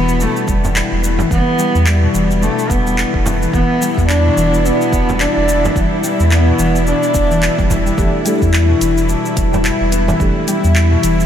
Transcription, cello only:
0.00 0.24 B3 loud
0.22 0.49 A3 medium
0.50 1.01 G3 medium
1.32 1.89 B3 loud
1.88 2.43 G3 medium
2.42 2.72 A3 medium
2.70 3.26 B3 medium
3.53 4.05 B3 loud
4.08 4.67 D4 loud
4.65 5.22 B3 loud
5.21 5.76 D4 loud
5.78 6.34 G3 loud
6.33 6.88 B3 loud
6.88 7.67 D4 loud

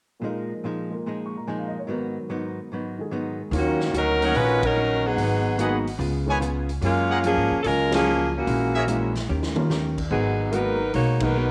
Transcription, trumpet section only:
4.22 4.74 A#4 medium
4.22 4.74 C#5 medium
4.22 4.74 D#5 medium
4.22 4.74 F#5 medium
5.60 5.78 G#4 medium
5.60 5.79 B4 medium
5.60 5.78 D#5 medium
5.60 5.78 F#5 medium
6.28 6.37 G#4 medium
6.28 6.37 B4 medium
6.28 6.37 C#5 medium
6.28 6.37 G#5 medium
7.09 7.19 G#4 medium
7.09 7.19 A#4 medium
7.09 7.19 F5 medium
7.09 7.19 F#5 medium
8.75 8.84 G#4 medium
8.75 8.84 A#4 medium
8.75 8.84 C#5 medium
8.75 8.84 E5 medium

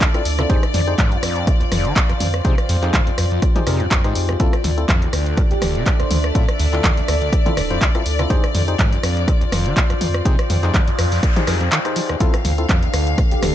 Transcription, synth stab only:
0.14 0.22 C4 medium
0.14 0.22 E4 medium
0.14 0.22 F4 medium
0.14 0.22 A4 loud
0.39 0.48 C4 medium
0.39 0.48 E4 medium
0.39 0.48 F4 medium
0.39 0.48 A4 medium
0.50 0.65 D#4 loud
0.50 0.65 G4 medium
0.50 0.65 G#4 medium
0.50 0.65 C5 loud
0.87 0.95 D#4 loud
0.87 0.95 G4 medium
0.87 0.95 G#4 medium
0.87 0.95 C5 loud
2.45 2.54 D#4 medium
2.45 2.54 G4 medium
2.45 2.54 G#4 medium
2.45 2.54 C5 medium
2.82 2.95 D#4 medium
2.82 2.95 G4 medium
2.82 2.95 G#4 medium
2.82 2.95 C5 loud
3.56 3.64 D#4 loud
3.56 3.64 G4 medium
3.56 3.64 G#4 medium
3.56 3.64 C5 loud
3.67 3.82 D#4 medium
3.67 3.82 G4 medium
3.67 3.82 G#4 medium
3.67 3.82 A#4 medium
4.04 4.37 D#4 medium
4.04 4.37 G4 medium
4.04 4.37 G#4 medium
4.04 4.37 C5 loud
4.40 4.55 C4 loud
4.40 4.55 E4 medium
4.40 4.55 F4 medium
4.40 4.55 A4 loud
4.78 4.85 C4 loud
4.78 4.85 E4 medium
4.78 4.85 F4 medium
4.78 4.85 A4 loud
6.35 6.45 C4 medium
6.35 6.45 E4 medium
6.35 6.45 F4 medium
6.35 6.45 A4 medium
6.73 6.86 C4 medium
6.73 6.86 E4 medium
6.73 6.86 F4 medium
6.73 6.86 A4 loud
7.46 7.54 C4 loud
7.46 7.54 E4 medium
7.46 7.54 F4 medium
7.46 7.54 A4 loud
7.70 7.78 C4 medium
7.70 7.78 E4 medium
7.70 7.78 F4 medium
7.70 7.78 C5 loud
7.95 8.03 C4 medium
7.95 8.03 E4 medium
7.95 8.03 F4 medium
7.95 8.03 A4 loud
8.19 8.29 C4 medium
8.19 8.29 E4 medium
8.19 8.29 F4 medium
8.19 8.29 A4 medium
8.30 8.45 D#4 loud
8.30 8.45 G4 medium
8.30 8.45 G#4 medium
8.30 8.45 C5 loud
8.68 8.76 D#4 loud
8.68 8.76 G4 medium
8.68 8.76 G#4 medium
8.68 8.76 C5 loud
10.25 10.35 D#4 medium
10.25 10.35 G4 medium
10.25 10.35 G#4 medium
10.25 10.35 C5 medium
10.63 10.76 D#4 medium
10.63 10.76 G4 medium
10.63 10.76 G#4 medium
10.63 10.76 C5 loud
11.36 11.44 D#4 loud
11.36 11.44 G4 medium
11.36 11.44 G#4 medium
11.36 11.44 C5 loud
11.47 11.62 D#4 medium
11.47 11.62 G4 medium
11.47 11.62 G#4 medium
11.47 11.62 A#4 medium
11.85 12.18 D#4 medium
11.85 12.18 G4 medium
11.85 12.18 G#4 medium
11.85 12.18 C5 loud
12.20 12.35 C4 loud
12.20 12.35 E4 medium
12.20 12.35 F4 medium
12.20 12.35 A4 loud
12.58 12.66 C4 loud
12.58 12.66 E4 medium
12.58 12.66 F4 medium
12.58 12.66 A4 loud

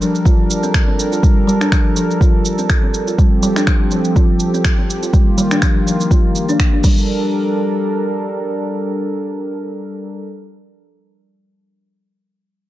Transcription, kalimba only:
0.01 0.13 F3 medium
0.25 0.38 F4 medium
0.63 0.73 C4 medium
0.88 0.98 C4 medium
1.12 1.22 F4 medium
1.23 1.35 G3 medium
1.47 1.60 G3 medium
1.61 1.71 D4 medium
1.72 1.84 F3 medium
1.96 2.09 F3 medium
2.21 2.33 F4 loud
2.59 2.68 C4 medium
2.83 2.93 C4 medium
3.07 3.17 F4 medium
3.18 3.30 G3 medium
3.43 3.56 G3 medium
3.56 3.67 D4 medium
3.67 3.79 F3 medium
3.92 4.04 F3 medium
4.16 4.28 F4 medium
4.54 4.64 C4 medium
4.78 4.88 C4 medium
5.03 5.12 F4 medium
5.13 5.26 G3 medium
5.38 5.51 G3 medium
5.52 5.62 D4 medium
5.62 5.74 F3 medium
5.87 5.99 F3 medium
6.11 6.23 F4 medium
6.49 6.59 D4 medium
6.73 6.84 D4 medium
6.84 7.30 G3 medium

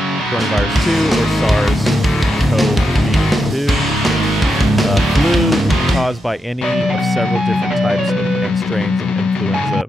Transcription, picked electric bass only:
0.75 1.10 C#1 loud
1.12 1.47 G#1 loud
1.49 1.66 C#1 loud
1.67 1.85 C#1 medium
1.86 2.03 C#1 medium
2.04 2.21 D1 medium
2.22 2.40 C#1 loud
2.41 2.58 C#1 medium
2.60 2.77 C#1 medium
2.77 2.95 F1 medium
2.95 3.13 C#1 medium
3.14 3.31 G#1 medium
3.33 3.50 C#1 medium
3.69 4.03 C#1 loud
4.06 4.40 G#1 loud
4.42 4.59 C#1 loud
4.60 4.78 C#1 medium
4.80 4.96 C#1 medium
4.97 5.14 D1 loud
5.15 5.32 C#1 loud
5.34 5.51 C#1 medium
5.53 5.70 C#1 medium
5.70 5.88 F1 medium

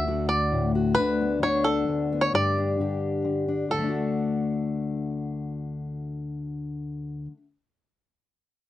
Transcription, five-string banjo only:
0.00 0.26 E5 medium
0.29 0.71 D5 medium
0.95 1.38 B4 medium
1.43 1.66 C#5 medium
1.64 2.23 A4 medium
2.21 2.33 C#5 medium
2.35 3.22 D5 medium
3.71 7.25 A4 medium

